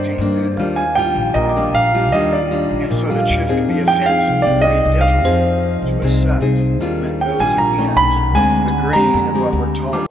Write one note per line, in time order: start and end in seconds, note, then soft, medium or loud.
0.00 0.16 G2 medium
0.00 0.56 G2 soft
0.00 0.16 D#3 medium
0.00 0.16 A#3 medium
0.00 0.16 D4 medium
0.00 0.35 C5 medium
0.18 0.55 G2 medium
0.18 0.46 D#3 soft
0.18 0.46 A#3 medium
0.18 0.46 D4 medium
0.57 1.11 D#2 medium
0.57 1.34 D#3 medium
0.57 0.83 G3 medium
0.57 0.83 D4 medium
0.57 0.84 F4 medium
0.57 1.71 F5 medium
0.76 0.95 G#5 medium
0.95 1.52 G3 medium
0.95 1.52 D4 medium
0.95 1.53 F4 medium
0.95 1.36 G5 medium
1.16 1.34 A#1 medium
1.34 1.71 A#1 loud
1.34 2.11 A#2 soft
1.34 1.75 D#5 medium
1.34 2.49 A#5 soft
1.49 2.61 D6 soft
1.56 1.91 G3 soft
1.56 1.91 D4 medium
1.56 1.91 F4 medium
1.73 2.12 A#1 medium
1.73 2.14 F5 medium
1.94 2.10 G3 medium
1.94 2.10 D4 medium
1.94 2.10 F4 medium
2.12 2.67 D#2 medium
2.12 2.89 D#3 medium
2.12 2.38 G3 medium
2.12 2.38 D4 medium
2.12 2.39 F4 medium
2.12 2.33 D#5 medium
2.33 3.06 D5 medium
2.51 3.07 G3 medium
2.51 3.07 D4 medium
2.51 3.07 F4 medium
2.71 2.89 A#1 medium
2.90 3.27 A#1 medium
2.90 3.66 A#2 medium
3.10 3.46 G3 medium
3.10 3.47 D4 medium
3.10 3.47 F4 medium
3.10 3.84 F5 medium
3.30 3.68 D#2 medium
3.49 4.04 C4 medium
3.49 4.04 D#4 medium
3.49 4.04 G#4 medium
3.68 4.23 F2 medium
3.68 4.44 F3 medium
3.88 4.08 G5 medium
4.06 4.63 C4 soft
4.06 4.63 D#4 soft
4.06 4.64 G#4 medium
4.06 4.47 F5 medium
4.28 4.45 C2 medium
4.42 4.64 D5 medium
4.47 4.83 C2 medium
4.47 5.22 C3 soft
4.62 5.04 D#5 medium
4.66 5.21 C4 medium
4.66 5.22 D#4 medium
4.66 5.22 G#4 medium
4.85 5.24 C2 medium
5.01 5.77 F5 medium
5.24 5.79 F2 medium
5.24 6.00 F3 medium
5.24 5.99 C4 medium
5.24 5.99 D#4 medium
5.24 5.99 G#4 medium
5.24 6.39 C5 medium
5.82 6.00 C2 medium
6.02 6.38 C2 medium
6.02 6.79 C3 medium
6.02 6.38 C4 medium
6.02 6.39 D#4 soft
6.02 6.39 G#4 medium
6.41 6.80 C2 medium
6.41 6.79 C4 medium
6.41 6.79 D#4 soft
6.41 6.79 G#4 medium
6.80 7.34 D#2 medium
6.80 7.56 D#3 medium
6.80 7.19 G3 medium
6.80 7.19 D4 medium
6.80 7.19 F4 medium
7.21 7.40 G5 medium
7.38 7.56 A#1 medium
7.38 7.75 G3 medium
7.38 7.75 D4 soft
7.38 7.75 F4 medium
7.38 7.57 G#5 medium
7.57 7.94 A#1 medium
7.57 7.95 A#2 soft
7.57 7.98 A#5 medium
7.78 8.33 A3 medium
7.78 8.33 C#4 medium
7.78 8.33 D#4 medium
7.96 8.35 B1 medium
7.96 8.37 B5 loud
8.16 8.53 F#5 soft
8.35 8.90 D2 medium
8.35 9.11 D3 medium
8.35 8.74 G#3 medium
8.35 8.74 C4 medium
8.35 8.95 G#5 medium
8.93 9.12 F2 medium
8.93 9.30 G#3 medium
8.93 9.30 C4 medium
8.93 9.31 G4 medium
8.93 9.67 A#5 medium
9.13 9.50 F2 loud
9.13 9.89 D3 soft
9.34 9.89 G#3 medium
9.34 9.89 C4 soft
9.34 9.89 G4 medium
9.53 9.92 D2 medium
9.92 10.06 D#2 medium
9.92 10.06 D#3 medium
9.92 10.06 G3 medium
9.92 10.06 D4 medium
9.92 10.06 F4 medium
9.92 10.06 D6 soft